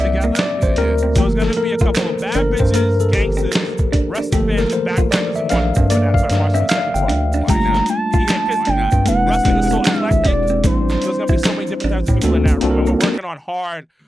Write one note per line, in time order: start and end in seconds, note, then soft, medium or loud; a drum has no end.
0.00 0.31 C2 medium
0.00 0.73 F#3 soft
0.00 0.73 A#3 soft
0.00 0.74 C4 medium
0.00 0.39 D5 medium
0.00 0.39 E5 loud
0.00 1.19 F#5 medium
0.21 0.34 A#3 medium
0.21 shaker soft
0.35 0.63 D5 medium
0.35 finger snap medium
0.35 snare loud
0.35 closed hi-hat medium
0.35 shaker medium
0.39 muted hollow-body jazz guitar stroke soft
0.62 0.75 A1 medium
0.62 0.78 C5 medium
0.62 kick medium
0.62 shaker soft
0.76 1.18 D2 medium
0.76 0.94 C4 medium
0.76 1.43 A#4 medium
0.76 closed hi-hat medium
0.98 shaker soft
1.03 1.13 C4 medium
1.15 1.50 G1 loud
1.15 1.73 F3 soft
1.15 1.73 A3 soft
1.15 1.73 A#3 medium
1.15 1.34 G4 medium
1.15 kick loud
1.15 closed hi-hat medium
1.15 shaker medium
1.40 1.57 A4 medium
1.40 snare soft
1.40 shaker soft
1.53 1.97 A#4 medium
1.53 closed hi-hat medium
1.57 muted hollow-body jazz guitar stroke soft
1.79 1.91 F4 medium
1.79 kick loud
1.79 shaker soft
1.95 2.37 C5 medium
1.95 finger snap medium
1.95 muted hollow-body jazz guitar stroke soft
1.95 snare medium
1.95 closed hi-hat medium
1.95 shaker medium
2.19 shaker soft
2.32 2.56 G1 medium
2.32 2.52 D4 medium
2.32 closed hi-hat medium
2.32 shaker soft
2.36 2.61 A#4 medium
2.57 3.15 G2 medium
2.57 2.70 C4 medium
2.57 2.75 C5 medium
2.57 kick medium
2.57 shaker soft
2.74 2.91 A#3 medium
2.74 2.86 A#4 medium
2.74 closed hi-hat medium
2.74 shaker medium
3.00 3.14 A4 medium
3.00 shaker soft
3.13 3.47 G1 loud
3.13 3.32 G4 medium
3.13 muted hollow-body jazz guitar stroke soft
3.13 kick medium
3.13 closed hi-hat medium
3.37 3.48 C4 medium
3.37 shaker soft
3.52 finger snap medium
3.52 muted hollow-body jazz guitar stroke soft
3.52 snare loud
3.52 closed hi-hat medium
3.52 shaker medium
3.78 kick medium
3.78 shaker soft
3.92 4.09 D4 medium
3.92 kick medium
3.92 closed hi-hat medium
4.15 4.28 D4 medium
4.15 shaker soft
4.32 4.66 G1 loud
4.32 7.45 F3 soft
4.32 7.45 A3 soft
4.32 7.45 A#3 medium
4.32 4.49 G4 medium
4.32 4.58 A4 medium
4.32 kick loud
4.32 closed hi-hat medium
4.32 shaker medium
4.57 4.64 A#4 medium
4.57 snare soft
4.57 shaker soft
4.70 5.09 C5 medium
4.70 muted hollow-body jazz guitar stroke soft
4.70 closed hi-hat medium
4.70 shaker soft
4.96 5.08 F4 medium
4.96 kick medium
4.96 shaker soft
5.11 5.36 D5 medium
5.11 finger snap medium
5.11 muted hollow-body jazz guitar stroke soft
5.11 snare medium
5.11 closed hi-hat medium
5.11 shaker medium
5.35 5.51 E5 medium
5.35 shaker soft
5.49 5.72 A#1 medium
5.49 5.68 D4 medium
5.49 5.91 F5 medium
5.49 closed hi-hat medium
5.49 shaker soft
5.54 snare soft
5.75 6.22 G2 medium
5.75 5.86 C4 medium
5.75 kick medium
5.75 shaker medium
5.90 6.08 A#3 medium
5.90 6.15 D5 medium
5.90 closed hi-hat medium
5.90 shaker medium
6.14 6.51 F5 medium
6.14 kick medium
6.14 shaker soft
6.30 6.64 G2 medium
6.30 muted hollow-body jazz guitar stroke soft
6.30 snare soft
6.30 closed hi-hat medium
6.30 shaker soft
6.54 6.65 C4 medium
6.54 6.70 E5 medium
6.54 shaker soft
6.69 6.80 F5 loud
6.69 finger snap medium
6.69 muted hollow-body jazz guitar stroke soft
6.69 snare loud
6.69 closed hi-hat medium
6.69 shaker medium
6.94 7.11 G1 medium
6.94 7.45 G5 medium
6.94 shaker soft
7.08 7.43 D2 medium
7.08 7.25 D4 medium
7.08 closed hi-hat medium
7.33 7.44 D4 medium
7.33 shaker soft
7.48 7.82 G1 medium
7.48 8.98 G3 medium
7.48 7.50 A3 soft
7.48 8.99 A3 medium
7.48 8.99 D4 medium
7.48 8.99 F4 medium
7.48 7.65 G4 medium
7.48 7.86 A#5 loud
7.48 kick loud
7.48 closed hi-hat medium
7.48 shaker medium
7.55 9.01 A#3 medium
7.74 snare soft
7.74 shaker soft
7.86 8.71 A5 loud
7.86 muted hollow-body jazz guitar stroke soft
7.86 closed hi-hat medium
7.86 shaker soft
8.13 8.23 F4 medium
8.13 kick medium
8.13 shaker soft
8.28 finger snap medium
8.28 muted hollow-body jazz guitar stroke soft
8.28 snare medium
8.28 closed hi-hat medium
8.28 shaker medium
8.51 shaker soft
8.65 8.88 G1 medium
8.65 8.84 D4 medium
8.65 9.07 G5 loud
8.65 closed hi-hat medium
8.91 9.10 G2 loud
8.91 9.02 C4 medium
8.91 kick medium
8.91 shaker soft
9.06 9.41 E1 medium
9.06 9.43 G#3 medium
9.06 9.23 A#3 medium
9.06 9.44 C4 medium
9.06 9.44 D4 medium
9.06 9.45 E4 medium
9.06 9.45 B4 medium
9.06 9.89 F#5 loud
9.06 closed hi-hat medium
9.06 shaker medium
9.33 shaker soft
9.45 9.79 E1 medium
9.45 10.58 G#3 medium
9.45 10.58 C4 medium
9.45 10.59 D4 medium
9.45 10.59 E4 medium
9.45 9.55 G4 medium
9.45 muted hollow-body jazz guitar stroke soft
9.45 kick medium
9.45 closed hi-hat medium
9.55 10.63 G#4 medium
9.71 9.81 B3 medium
9.71 shaker soft
9.84 10.28 E5 loud
9.84 finger snap medium
9.84 muted hollow-body jazz guitar stroke soft
9.84 snare loud
9.84 closed hi-hat medium
9.84 shaker medium
10.11 10.23 G#1 medium
10.11 kick medium
10.11 shaker soft
10.24 10.66 E1 medium
10.24 10.41 C4 medium
10.24 10.65 D5 medium
10.24 kick medium
10.24 closed hi-hat medium
10.47 10.60 C4 medium
10.47 shaker soft
10.64 10.98 A1 loud
10.64 12.14 G3 medium
10.64 10.81 A3 medium
10.64 10.72 B3 soft
10.64 12.15 D4 medium
10.64 12.15 E4 medium
10.64 12.19 C5 medium
10.64 12.15 C5 medium
10.64 kick loud
10.64 closed hi-hat medium
10.64 shaker medium
10.71 12.18 C4 medium
10.89 snare soft
10.89 shaker soft
11.02 muted hollow-body jazz guitar stroke soft
11.02 closed hi-hat medium
11.02 shaker soft
11.28 11.39 E4 medium
11.28 kick loud
11.28 shaker soft
11.43 finger snap medium
11.43 muted hollow-body jazz guitar stroke soft
11.43 snare medium
11.43 closed hi-hat medium
11.43 shaker medium
11.67 shaker soft
11.80 12.04 A1 medium
11.80 closed hi-hat medium
11.84 12.00 D4 medium
12.06 12.21 A2 medium
12.06 12.18 C4 medium
12.06 kick medium
12.06 shaker soft
12.22 12.57 D2 loud
12.22 12.40 A3 medium
12.22 12.59 A#3 medium
12.22 12.60 C4 medium
12.22 12.60 D4 medium
12.22 12.61 F#4 medium
12.22 12.61 A4 medium
12.22 closed hi-hat medium
12.22 shaker medium
12.46 kick medium
12.46 shaker soft
12.61 12.96 C2 medium
12.61 13.18 A#3 medium
12.61 13.18 C4 medium
12.61 13.18 D4 medium
12.61 13.18 F#4 medium
12.61 12.71 A4 medium
12.61 muted hollow-body jazz guitar stroke soft
12.61 closed hi-hat medium
12.71 13.18 A#4 medium
12.86 12.97 A#3 medium
12.86 shaker soft
13.01 finger snap medium
13.01 muted hollow-body jazz guitar stroke soft
13.01 snare loud
13.01 closed hi-hat medium
13.01 shaker medium